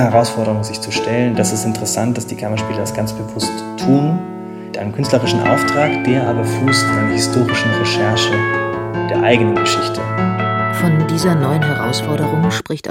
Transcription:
Already playing: C#4
0.11 A2
0.95 A3 E4 A4
1.34 F#3
2.57 A2
3.41 A3 E4 A4
3.80 F#3
5.03 A1 A2
5.24 F3
5.45 C#4 E5
5.64 A2
5.86 F4 G5
6.07 G#4
6.26 A1 A2
6.47 F3
6.68 C#4 E5
6.88 A2
7.10 F4
7.30 G#4
7.49 A1 A2 D5
7.72 F3
7.93 F4
8.12 A2
8.33 G#4 C#5
8.54 G#4
8.73 A1 A2
8.94 F3
9.14 F4
9.35 A2
9.56 G#4 E5
9.76 G#4
9.97 A1 A2
10.17 F#3
10.39 A3 E5
10.59 A2
10.80 E4
11.00 A4
11.20 A1 A2
11.40 F#3
11.62 A3 F#5
11.82 A2
12.03 E4
12.23 A4
12.43 A1 A2

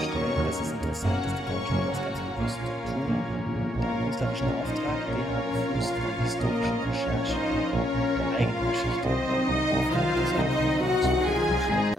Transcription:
Already playing: D#3 F#3 A#3 C#4 D#4 A#4 C#5 D#5 D#6
0.14 D#2 C#3 C#5 C#6
0.37 D#2 F#3
0.59 D#2 D#3
0.82 D#2 C#3
1.03 F#1 F#2 C#3 F#3 A#3 C#4 F#4 A#4 F#5
1.26 F#1 F#2 F#3
1.48 F#1 F#2 C#3 C#5 C#6
1.70 F#1 F#2 A#3
1.93 F#1 F#2 F#3 F#4 F#5
2.15 F#1 F#2 C#3
2.38 A#1 A#2 A#3 F4 F5
2.47 A#2
2.54 A#2
2.60 A#1 A#2 F3
2.69 A#2
2.77 A#2
2.83 A#1 A#2 C#3
2.92 A#2
3.00 A#2
3.07 A#1 A#2 A#3
3.16 A#2
3.23 A#2
3.29 A#1 A#2 F3
3.39 A#2
3.46 A#2
3.53 A#1 A#2 C#3
3.62 A#2
3.74 A#1 F3 A#3 C#4 F4 A#4 C#5 F5
3.98 A#1
4.19 A#1 C#4 A#4 C#5
4.42 A#1
4.64 A#1 D#4 C5 D#5
4.86 A#1
5.08 A#1 C#4 A#4 C#5
5.30 A#1
5.52 A#1
5.74 A#1 F4 F5
5.96 A#1 C#5
6.18 A#1
6.39 A#1 A#3 A#4 D#5
6.62 A#1
6.84 A#1 C#4 C#5
7.06 A#1
7.27 A#1 D#4 C5 D#5
7.50 A#1
7.72 A#1 C#4 A#4 C#5
7.95 A#1
8.16 A#1
8.38 A#1 F4 F5
8.60 A#1 C#5
8.82 A#1
9.04 C2 D#3 F#3 C4 D#4 C5 D#5
9.27 C2
9.48 C2 D#4 D#5
9.71 C2
9.92 C2 F4 C5 F5
10.15 C2
10.36 C2 D#4 D#5
10.59 C2
10.80 C2 D#4 F#4 F#5
11.03 C2
11.24 C2 F4 G#4 G#5
11.47 C2
11.69 G#1 D#3 G#3 C4 D#4 G#4

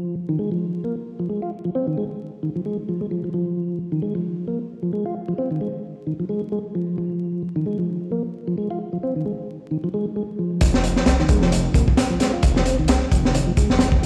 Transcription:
Already playing: F3
0.29 D#3
0.39 G#3
0.52 F3
0.84 A#3
1.19 F3
1.29 G#3
1.42 F4
1.65 F3
1.75 C4
1.87 D#3
1.98 G#3
2.43 D#3
2.56 F3
2.66 G#3
2.89 F3
3.01 G#3
3.11 F3
3.24 F3
3.34 F3
3.92 D#3
4.02 G#3
4.15 F3
4.48 A#3
4.83 F3
4.93 G#3
5.06 F4
5.28 F3
5.38 C4
5.51 D#3
5.61 G#3
6.07 D#3
6.20 F3
6.29 G#3
6.52 G#3
6.75 F3
6.98 F3
7.56 D#3
7.66 G#3
7.79 F3
8.12 A#3
8.48 F3
8.58 G#3
8.71 F4
8.93 F3
9.03 C4
9.16 D#3
9.26 G#3
9.71 D#3
9.84 F3
9.94 G#3
10.16 G#3
10.39 F3
10.61 F1 F3, kick, closed hi-hat
10.74 snare
10.84 closed hi-hat
10.96 snare
11.06 C2, snare, closed hi-hat
11.19 D#3, snare
11.29 F1 G#3, kick, closed hi-hat
11.42 F3, snare
11.52 closed hi-hat
11.74 D#1 A#3, kick, closed hi-hat
11.88 kick
11.97 snare, closed hi-hat
12.10 F3
12.20 G#3, snare, closed hi-hat
12.33 F4
12.43 F1, kick, closed hi-hat
12.56 F3, snare
12.66 C4, closed hi-hat
12.79 C2 D#3
12.88 C2 G#3, snare, closed hi-hat
13.11 F1, kick, closed hi-hat
13.25 snare
13.35 D#3, closed hi-hat
13.47 F3
13.57 G#3, kick, closed hi-hat
13.69 F1, snare
13.79 G#3, snare, closed hi-hat
13.92 kick

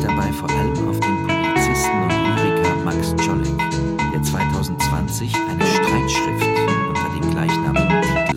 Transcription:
Already playing: D3 A3 D4 F#4 A4
0.09 D2, low agogo
0.21 D4, maracas
0.48 C#2 A3 A4, low agogo, maracas
0.62 maracas
0.75 A1 A3 C#4 E4 B4, muted nylon-string guitar stroke, maracas
0.90 A1
1.01 E4, low agogo, maracas
1.16 F#1, maracas
1.29 C#4 E4, maracas
1.44 low agogo
1.56 C#2 A3 E4 F#4, maracas
1.71 maracas
1.84 E4, low agogo, maracas
1.97 A1
2.10 C#4 E4, maracas
2.24 A1, low agogo
2.36 E3 A4, maracas
2.64 F#1 C#4, low agogo, maracas
2.78 maracas
2.90 E1 E3 G#3 E4 G#4 B4, maracas
3.05 E1
3.18 G#4, low agogo, maracas
3.32 C#2
3.45 E4, maracas
3.59 low agogo
3.71 C#2 G#3 B4, maracas
3.86 maracas
3.98 D2 D3, low agogo, maracas
4.13 D2
4.26 F#4, maracas
4.40 D2, low agogo, maracas
4.53 C#3, maracas
4.79 C#2 B2, low agogo, maracas
4.95 maracas
5.07 A1 A2, muted conga, maracas
5.21 A1
5.34 E4, low agogo, maracas
5.47 F#1, maracas
5.61 C#4 A4, high conga, maracas
5.75 low agogo
5.86 C#2 E4 B4, muted nylon-string guitar stroke, maracas
6.02 maracas
6.15 E4, muted conga, low agogo, maracas
6.29 A1
6.41 C#4 A4, muted conga, maracas
6.56 A1, low agogo
6.68 C#3 C#5, high conga, maracas
6.95 F1 D3, low agogo, maracas
7.10 maracas
7.21 E1 E3 G#3 E4 G#4, muted nylon-string guitar stroke, muted conga, maracas
7.36 E1
7.49 G#4, low agogo, maracas
7.64 C#2, maracas
7.76 E4 E5, high conga, maracas
7.90 G#4, low agogo
8.02 C#2 G#4 B4, muted conga, maracas
8.16 E5, maracas
8.28 D3

